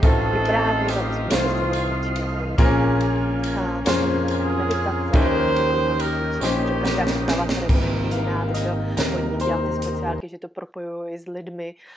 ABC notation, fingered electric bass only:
X:1
M:6/8
L:1/8
Q:3/8=47
K:Ab
V:1 name="Fingered electric bass" clef=bass
=A,,,3 C,,3 | B,,,3 F,,3 | E,,3 B,,,3 | A,,,3 E,,3 |]